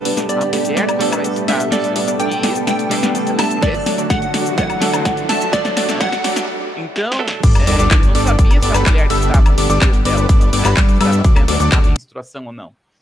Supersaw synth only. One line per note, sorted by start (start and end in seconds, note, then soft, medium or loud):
0.05 0.15 G3 medium
0.05 0.15 B3 medium
0.05 0.15 D4 medium
0.05 0.15 A4 medium
0.05 0.15 D5 medium
0.17 0.26 G3 medium
0.17 0.26 B3 medium
0.17 0.26 D4 medium
0.17 0.26 A4 medium
0.17 0.26 D5 loud
0.29 0.45 G3 medium
0.29 0.45 B3 medium
0.29 0.45 D4 medium
0.29 0.45 A4 medium
0.29 0.45 D5 medium
0.53 0.74 G3 medium
0.53 0.74 B3 medium
0.53 0.74 D4 medium
0.53 0.74 A4 medium
0.53 0.74 D5 loud
0.77 0.98 G3 medium
0.77 0.98 B3 medium
0.77 0.98 D4 medium
0.77 0.98 A4 medium
0.77 0.98 D5 medium
1.01 1.11 G3 medium
1.01 1.11 B3 medium
1.01 1.11 D4 medium
1.01 1.11 A4 medium
1.01 1.11 D5 medium
1.12 1.23 G3 medium
1.12 1.23 B3 medium
1.12 1.23 D4 medium
1.12 1.23 A4 medium
1.12 1.23 B4 loud
1.24 1.45 G3 medium
1.24 1.45 B3 medium
1.24 1.45 D4 medium
1.24 1.45 A4 medium
1.24 1.45 D5 medium
1.48 1.69 G3 loud
1.48 1.69 B3 medium
1.48 1.69 D4 medium
1.48 1.69 A4 medium
1.48 1.69 E5 loud
1.72 1.93 G3 medium
1.72 1.93 B3 medium
1.72 1.93 D4 medium
1.72 1.93 A4 medium
1.72 1.93 D5 medium
1.96 2.06 G3 medium
1.96 2.06 B3 medium
1.96 2.06 D4 medium
1.96 2.06 A4 medium
1.96 2.06 D5 medium
2.08 2.17 G3 medium
2.08 2.17 B3 medium
2.08 2.17 D4 medium
2.08 2.17 A4 medium
2.08 2.17 D5 loud
2.20 2.36 G3 medium
2.20 2.36 B3 medium
2.20 2.36 D4 medium
2.20 2.36 A4 medium
2.20 2.36 D5 loud
2.43 2.64 G3 medium
2.43 2.64 B3 medium
2.43 2.64 D4 medium
2.43 2.64 A4 medium
2.43 2.64 D5 loud
2.67 2.88 G3 medium
2.67 2.88 B3 medium
2.67 2.88 D4 medium
2.67 2.88 A4 medium
2.67 2.88 D5 medium
2.91 3.01 G3 medium
2.91 3.01 B3 medium
2.91 3.01 D4 medium
2.91 3.01 A4 medium
2.91 3.01 D5 medium
3.03 3.13 G3 medium
3.03 3.13 B3 medium
3.03 3.13 D4 medium
3.03 3.13 A4 medium
3.03 3.13 B4 loud
3.15 3.36 G3 medium
3.15 3.36 B3 medium
3.15 3.36 D4 medium
3.15 3.36 A4 medium
3.15 3.36 D5 medium
3.39 3.60 G3 loud
3.39 3.60 B3 medium
3.39 3.60 D4 medium
3.39 3.60 A4 medium
3.39 3.60 E5 loud
3.62 3.83 F#3 medium
3.62 3.83 A3 medium
3.62 3.83 D4 medium
3.62 3.83 A4 medium
3.62 3.83 D5 medium
3.86 3.96 F#3 medium
3.86 3.96 A3 medium
3.86 3.96 D4 medium
3.86 3.96 A4 medium
3.86 3.96 D5 loud
3.98 4.07 F#3 loud
3.98 4.07 A3 medium
3.98 4.07 D4 medium
3.98 4.07 A4 medium
3.98 4.07 D5 loud
4.10 4.26 F#3 medium
4.10 4.26 A3 medium
4.10 4.26 D4 medium
4.10 4.26 A4 medium
4.10 4.26 D5 medium
4.34 4.55 F#3 medium
4.34 4.55 A3 medium
4.34 4.55 D4 medium
4.34 4.55 A4 medium
4.34 4.55 D5 loud
4.58 4.79 F#3 medium
4.58 4.79 A3 medium
4.58 4.79 D4 medium
4.58 4.79 A4 medium
4.58 4.79 D5 medium
4.82 4.92 F#3 medium
4.82 4.92 A3 medium
4.82 4.92 D4 medium
4.82 4.92 A4 medium
4.82 4.92 D5 medium
4.93 5.04 F#3 medium
4.93 5.04 A3 medium
4.93 5.04 D4 medium
4.93 5.04 A4 medium
4.93 5.04 C5 loud
5.05 5.26 F#3 medium
5.05 5.26 A3 medium
5.05 5.26 D4 medium
5.05 5.26 D5 medium
5.29 5.50 F#3 loud
5.29 5.50 A3 loud
5.29 5.50 D4 medium
5.29 5.50 A4 medium
5.29 5.50 E5 loud
5.53 5.74 F#3 medium
5.53 5.74 A3 medium
5.53 5.74 D4 medium
5.53 5.74 A4 medium
5.53 5.74 D5 medium
5.77 5.87 F#3 medium
5.77 5.87 A3 medium
5.77 5.87 D4 medium
5.77 5.87 A4 medium
5.77 5.87 D5 loud
5.89 5.98 F#3 loud
5.89 5.98 A3 medium
5.89 5.98 D4 medium
5.89 5.98 A4 medium
5.89 5.98 D5 loud
6.01 6.17 F#3 medium
6.01 6.17 D4 medium
6.01 6.17 D5 medium
6.24 6.45 F#3 medium
6.24 6.45 A3 medium
6.24 6.45 D4 medium
6.24 6.45 A4 medium
6.24 6.45 D5 loud
7.43 7.64 G3 medium
7.43 7.64 B3 medium
7.43 7.64 D4 medium
7.43 7.64 A4 medium
7.43 7.64 D5 medium
7.67 7.77 G3 medium
7.67 7.77 B3 medium
7.67 7.77 D4 medium
7.67 7.77 A4 medium
7.67 7.77 D5 loud
7.79 7.88 G3 medium
7.79 7.88 B3 medium
7.79 7.88 D4 medium
7.79 7.88 A4 medium
7.79 7.88 D5 loud
7.91 8.07 G3 medium
7.91 8.07 B3 medium
7.91 8.07 D4 medium
7.91 8.07 A4 medium
8.15 8.36 G3 medium
8.15 8.36 B3 medium
8.15 8.36 D4 medium
8.15 8.36 A4 medium
8.15 8.36 D5 loud
8.39 8.60 G3 medium
8.39 8.60 B3 medium
8.39 8.60 D4 medium
8.39 8.60 A4 medium
8.39 8.60 D5 medium
8.62 8.73 G3 medium
8.62 8.73 B3 medium
8.62 8.73 D4 medium
8.62 8.73 A4 medium
8.62 8.73 D5 loud
8.74 8.85 G3 medium
8.74 8.85 B3 medium
8.74 8.85 D4 medium
8.74 8.85 A4 medium
8.74 8.85 B4 loud
9.10 9.31 G3 loud
9.10 9.31 B3 medium
9.10 9.31 D4 medium
9.10 9.31 A4 medium
9.10 9.31 E5 loud
9.34 9.55 G3 medium
9.34 9.55 B3 medium
9.34 9.55 D4 medium
9.34 9.55 A4 medium
9.34 9.55 D5 medium
9.58 9.68 G3 medium
9.58 9.68 B3 medium
9.58 9.68 D4 medium
9.58 9.68 A4 medium
9.58 9.68 D5 loud
9.70 9.79 G3 loud
9.70 9.79 B3 medium
9.70 9.79 D4 medium
9.70 9.79 A4 medium
9.70 9.79 D5 loud
9.82 9.98 G3 medium
9.82 9.98 D4 medium
9.82 9.98 D5 medium
10.05 10.26 G3 medium
10.05 10.26 B3 medium
10.05 10.26 D4 medium
10.05 10.26 A4 medium
10.05 10.26 D5 loud
10.29 10.50 G3 medium
10.29 10.50 B3 medium
10.29 10.50 D4 medium
10.29 10.50 A4 medium
10.29 10.50 D5 loud
10.53 10.63 G3 medium
10.53 10.63 B3 medium
10.53 10.63 D4 medium
10.53 10.63 A4 medium
10.53 10.63 D5 medium
10.65 10.75 G3 loud
10.65 10.75 B3 medium
10.65 10.75 D4 medium
10.65 10.75 A4 medium
10.65 10.75 B4 loud
10.77 10.98 D4 medium
10.77 10.98 A4 medium
11.01 11.22 G3 loud
11.01 11.22 B3 medium
11.01 11.22 D4 medium
11.01 11.22 A4 medium
11.01 11.22 E5 loud
11.24 11.45 F#3 medium
11.24 11.45 A3 medium
11.24 11.45 D4 medium
11.24 11.45 A4 medium
11.24 11.45 D5 medium
11.48 11.58 F#3 medium
11.48 11.58 A3 medium
11.48 11.58 D4 medium
11.48 11.58 A4 medium
11.48 11.58 D5 loud
11.60 11.69 F#3 loud
11.60 11.69 A3 medium
11.60 11.69 D4 medium
11.60 11.69 A4 medium
11.60 11.69 D5 loud
11.72 11.88 F#3 medium
11.72 11.88 A3 medium
11.72 11.88 D4 medium
11.72 11.88 A4 medium